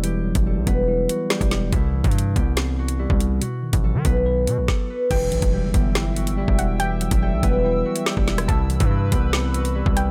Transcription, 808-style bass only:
X:1
M:4/4
L:1/16
Q:1/4=142
K:Em
V:1 name="808-style bass" clef=bass
E,,,3 E,,,2 B,,, E,,,4 z3 E,,,3 | C,,3 G,,3 C,,6- C,, C,,3 | z3 A,,,2 ^D, B,,,4 B,, B,,, z4 | E,,,2 B,,, E,,,2 F,,, G,,,6- G,,, E,,,3- |
E,,,3 E,,,2 B,,, E,,,4 z3 E,,,3 | C,,3 G,,3 C,,6- C,, C,,3 |]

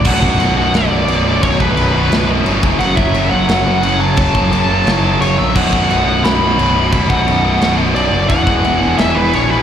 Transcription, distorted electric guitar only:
X:1
M:4/4
L:1/8
Q:1/4=174
K:Bm
V:1 name="Distorted electric guitar" clef=bass
[B,,,F,,B,,] [B,,,F,,B,,] [B,,,F,,B,,] [B,,,F,,B,,] [B,,,F,,B,,] [B,,,F,,B,,] [B,,,F,,B,,] [B,,,F,,B,,] | [B,,,F,,B,,] [B,,,F,,B,,] [B,,,F,,B,,] [B,,,F,,B,,] [B,,,F,,B,,] [B,,,F,,B,,] [B,,,F,,B,,] [F,,C,F,] | [F,,C,F,] [F,,C,F,] [F,,C,F,] [F,,C,F,] [F,,C,F,] [F,,C,F,] [F,,C,F,] [F,,C,F,] | [F,,C,F,] [F,,C,F,] [F,,C,F,] [F,,C,F,] [F,,C,F,] [F,,C,F,] [F,,C,F,] [F,,C,F,] |
[B,,,F,,B,,] [B,,,F,,B,,] [B,,,F,,B,,] [B,,,F,,B,,] [B,,,F,,B,,] [B,,,F,,B,,] [B,,,F,,B,,] [B,,,F,,B,,] | [B,,,F,,B,,] [B,,,F,,B,,] [B,,,F,,B,,] [B,,,F,,B,,] [B,,,F,,B,,] [B,,,F,,B,,] [B,,,F,,B,,] [B,,,F,,B,,] | [E,,B,,E,] [E,,B,,E,] [E,,B,,E,] [E,,B,,E,] [E,,B,,E,] [E,,B,,E,] [E,,B,,E,] [E,,B,,E,] |]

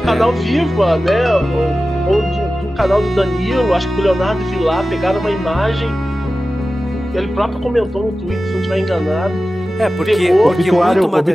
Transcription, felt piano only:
X:1
M:4/4
L:1/8
Q:1/4=87
K:Bmix
V:1 name="Felt piano" clef=bass
E, G B G C, ^E B E | B,, F, B,, F, B,, F, B,, F, | C, G, C, G, C, G, C, G, | F, F, F, F, F, F, F, F, |]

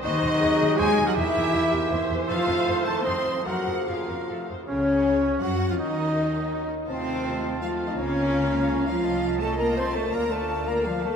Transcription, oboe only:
X:1
M:3/4
L:1/16
Q:1/4=163
K:Bbm
V:1 name="Oboe"
G8 c3 B | =G8- G2 z2 | =A6 c2 e4 | B4 B6 z2 |
D8 G3 F | E8- E2 z2 | =a12 | b12 |
[K:Bb] a12 | f12 |]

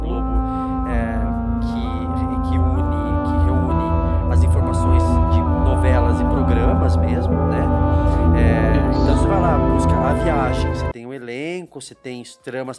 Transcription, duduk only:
X:1
M:4/4
L:1/16
Q:1/4=66
K:Aphr
V:1 name="Duduk"
C4 B,4 C4 D4 | E2 z2 E4 D4 C3 z | D6 D2 E6 z2 |]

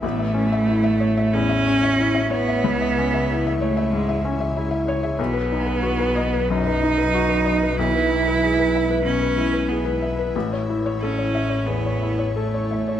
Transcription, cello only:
X:1
M:4/4
L:1/8
Q:1/4=93
K:Alyd
V:1 name="Cello"
A,4 C3 B,- | B,3 A, G, z3 | B,4 D4 | E4 C2 B,2 |
z2 C2 B,2 A,2 |]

